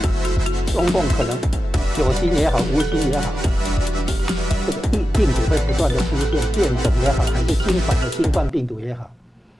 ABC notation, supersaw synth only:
X:1
M:4/4
L:1/16
Q:"Swing 16ths" 1/4=141
K:Ador
V:1 name="Supersaw synth"
[A,EFce]3 [A,EFce]6- [A,EFce] [A,EFce] z4 z | [G,DFBe]3 [G,DFBf]12- [G,DFBf] | [G,DFBe]3 [G,DFBe]6- [G,DFBe] [G,DFBe] z4 z | [CGABe]3 [CGABf]12- [CGABf] |
[CGABe]3 [CGABe]6- [CGABe] [CGABe] z4 z |]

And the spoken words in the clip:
中共可能有心也好，无心也好，这个疫病毒会不断的出现，变种也好，还是新款的新冠病毒也好。